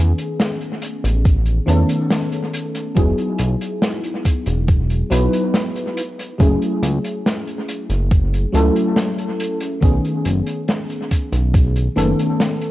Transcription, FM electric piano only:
Already playing: D#3 A3 B3 C#4 G#4
1.66 D#3 A3 B3 C#4 A4
2.95 F#3 B3 D#4 E4 G#4
5.10 F#3 B3 D#4 E4 B4
6.38 F#3 A3 C#4 E4 G#4
8.52 F#3 A3 C#4 E4 A4
9.81 D#3 A3 B3 C#4 G#4
11.96 D#3 A3 B3 C#4 A4

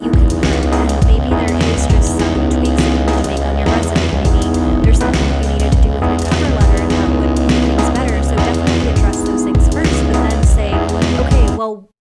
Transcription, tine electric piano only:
Already playing: B3 D#4 E4 G#4
0.72 B3 D#4 E4 G#4
1.31 B3 D#4 E4 G#4
1.90 B3 D#4 E4 G#4
3.07 B3 D#4 E4 G#4
3.66 B3 D#4 E4 G#4
4.25 B3 D#4 E4 G#4
5.00 B3 D#4 E4 B4
6.02 B3 D#4 E4 G#4
6.61 B3 D#4 E4 G#4
7.78 B3 D#4 E4 G#4
8.37 B3 D#4 E4 G#4
8.96 B3 D#4 E4 G#4
10.14 B3 D#4 E4 G#4
10.72 B3 D#4 E4 G#4
11.31 B3 D#4 E4 G#4

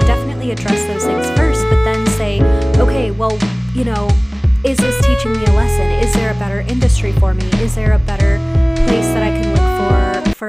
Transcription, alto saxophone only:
Already playing: C#5
0.72 G#4
0.95 A4
1.18 B4
1.40 A4
4.82 B4
5.02 C#5
5.25 A4
5.48 G#4
8.21 E4
9.58 F#4
10.20 D#4
10.26 E4

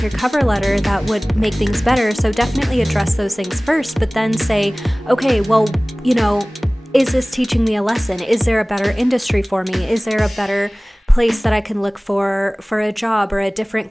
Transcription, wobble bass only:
0.11 G#1
0.41 G#1
0.63 G#1
1.00 F#1
1.22 G#1
1.89 G#1
2.41 F#1
2.63 G#2
2.78 D#2

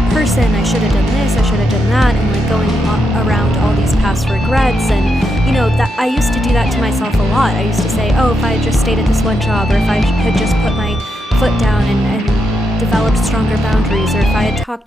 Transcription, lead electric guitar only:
4.27 A5
4.60 G#5
4.75 G5
4.90 A5
5.07 G#5
5.22 G5
5.54 A5
9.41 A5
9.73 G5
9.89 G5
10.04 A5
10.20 G5
10.37 G5
10.68 D6
13.91 C6
14.07 A5
14.24 G#5
14.39 G5
14.56 F5

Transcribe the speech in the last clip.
person i should have done this i should have done that and like going around all these past regrets and you know that i used to do that to myself a lot. I used to say oh if i had just stayed at this one job or if i had just put my foot down and and developed stronger boundaries or if i had talked